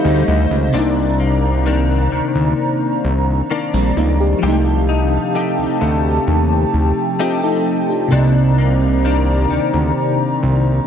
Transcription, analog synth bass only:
0.05 D2
0.28 D2
0.51 C#2
0.74 C2
2.12 D2
2.35 D2
3.04 C2
3.74 A#1
3.97 C#2
4.43 C2
5.58 D2
5.81 D2
6.27 D#2
6.74 D2
8.12 C2
9.50 D2
9.74 D2
10.43 C2

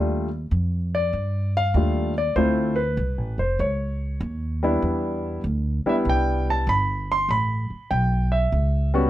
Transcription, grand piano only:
Already playing: G3 A3 D4 F4
0.95 D5
1.57 F5
1.75 G3 A3 D4 F4
2.18 D5
2.36 A3 C4 E4 F4 C5
2.76 B4
3.39 C5
3.60 C#5
4.63 G3 B3 D4 E4
5.86 G3 B3 D4 E4 E5
6.09 G5
6.50 A5
6.69 B5
7.12 C6
7.31 B5
7.91 G5
8.32 E5
8.94 G3 B3 C#4 F#4

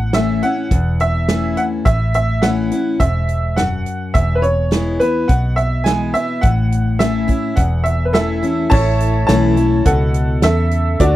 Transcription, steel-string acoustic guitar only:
Already playing: A2
0.15 E3 A3 C#4 E4
0.43 C#4 E4
0.72 E2
1.29 E3 A3 C#4 E4
1.87 A2
2.43 E3 A3 C#4 E4
2.72 C#4 E4
3.01 G#2
3.58 F#2
4.15 E2
4.71 E3 G#3 B3 E4
5.00 B3 E4
5.29 B2
5.85 E3 G#3 B3 E4
6.14 B3 E4
6.43 A2
6.99 E3 A3 C#4 E4
7.28 C#4 E4
7.57 E2
8.13 E3 A3 C#4 E4
8.43 C#4 E4
8.72 A2
9.29 E3 A3 C#4 E4
9.56 C#4 E4
9.86 B2
10.43 C#3
11.01 D3

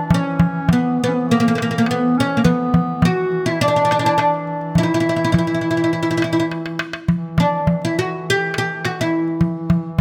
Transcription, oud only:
Already playing: D4
0.14 C#4
0.73 B3
1.04 B3
1.31 A#3
1.40 A#3
1.48 A#3
1.55 A#3
1.62 A#3
1.71 A#3
1.78 A#3
1.91 B3
2.20 C#4
2.37 A#3
2.45 B3
3.05 F#4
3.46 E4
3.61 D4
3.68 D4
3.76 D4
3.85 D4
3.92 D4
3.99 D4
4.06 D4
4.18 D4
4.78 E4
4.83 E4
4.94 E4
5.00 E4
5.09 E4
5.16 E4
5.25 E4
5.32 E4
5.39 E4
5.47 E4
5.54 E4
5.61 E4
5.71 E4
5.77 E4
5.84 E4
5.93 E4
6.03 E4
6.11 E4
6.17 E4
6.24 E4
6.33 E4
6.40 E4
7.40 D4
7.85 E4
7.99 F#4
8.30 G4
8.58 G4
8.85 F#4
9.01 E4

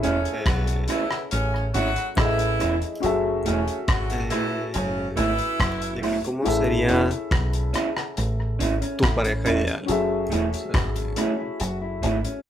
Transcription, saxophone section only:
0.03 C#3 C#4
0.45 F#3 F#4
0.88 E3 E4
1.31 C#3 C#4
1.74 F#3 F#4
2.17 E3 E4
3.45 C#3 C#4
3.88 F#3 F#4
4.30 E3 E4
4.73 C#3 C#4
5.16 E3 E4

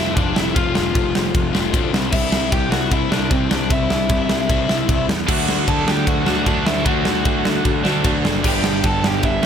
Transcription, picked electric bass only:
0.00 F1
0.17 F1
0.37 F1
0.56 F1
0.77 F1
0.95 F1
1.35 F1
1.55 F1
1.74 D2
1.93 C2
2.13 C2
2.52 C2
2.71 C2
2.91 C2
3.11 C2
3.31 C2
3.51 C2
3.71 C2
3.91 C2
4.10 C2
4.50 C2
4.69 C2
4.89 C2
5.08 E2
5.29 D2
5.68 D2
5.87 D2
6.07 D2
6.26 D2
6.47 D2
6.66 D2
6.86 D2
7.06 D2
7.26 D2
7.65 D2
7.85 D2
8.05 D2
8.25 F#1
8.45 G1
8.84 G1
9.04 G1
9.23 G1

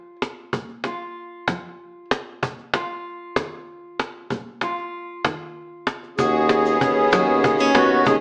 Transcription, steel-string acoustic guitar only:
Already playing: F3 F4
0.53 A#2
0.86 F4
1.49 F3
2.42 B2
2.75 F4
3.37 D#3
4.32 B2
4.63 F4
5.25 D#3
6.19 D#2 F#4
6.81 C#4
7.13 F#3 F#4
7.44 A#3
7.60 C#4
7.76 B3
8.06 D#2 D#3 G#3 C#4 D#4

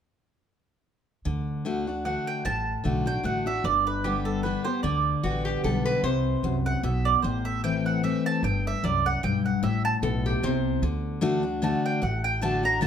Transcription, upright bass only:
1.25 D2
2.45 A1
2.85 B1
3.24 A1
3.64 G1
4.84 D2
5.23 A1
5.64 B1
6.03 C2
6.43 C2
6.83 B1
7.23 A1
8.43 G1
8.83 C2
9.23 B1
9.62 A1
10.02 B1
10.43 C2
10.82 D2
12.03 A1

